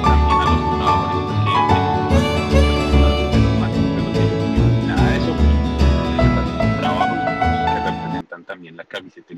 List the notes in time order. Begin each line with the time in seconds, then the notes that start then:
0.04 D2 D3 A3 D4 F#4 A5 D6
0.30 A3 D4 F#4 A5 C#6
0.46 E2 D3 A3 D4 F#4 A5 D6
0.71 E2 A3 D4 F#4
0.86 F#2 D3 A3 D4 F#4 A5 D6
1.12 F#2 A3 D4 F#4
1.27 G#2 D3 A3 D4 F#4
1.47 C#6
1.53 A3 D4 F#4 G#5 B5
1.69 F#2 D3 A3 D4 F#4 F#5 A5
1.94 A3 D4 F#4
2.09 E2 D3 A3 D4 F#4 D5
2.35 A3 D4 F#4 E5
2.50 D2 D3 A3 D4 F#4 D5
2.76 A3 D4 F#4 E5
2.91 C#2 D3 A3 D4 F#4 D5
3.17 A3 D4 F#4
3.32 A1 A2 E3 A3 C#4 E4
3.57 A1 A3 C#4 E4
3.72 F#1 E3 A3 C#4 E4
3.99 F#1 A3 C#4 E4
4.14 G#1 A2 E3 A3 C#4 E4
4.40 A3 C#4 E4
4.56 A#1 E3 A3 C#4 E4
4.81 A3 C#4 E4
4.96 B1 E2 B2 E3 G#3 B3 E4
5.22 E3 G#3 B3 E4
5.38 D2 E3 G#3 B3 E4
5.64 E3 G#3 B3 E4
5.79 C#2 E2 B2 E3 G#3 B3 E4
6.04 E3 G#3 B3 E4
6.19 B1 E3 G#3 B3 E4 E5
6.46 E3 G#3 B3 E4
6.60 A1 A2 E3 A3 C#4 E4 E5
6.85 C#4 E4 F#5
6.89 A3
7.00 E3 A3 C#4 F#5
7.05 E4
7.27 A3 C#4 E4 E5
7.41 E2 A2 E3 A3 C#4 E4 F#5
7.67 C#4 E4 A5
7.72 A3
7.85 E3 A3 C#4 E4
8.11 A3 C#4 E4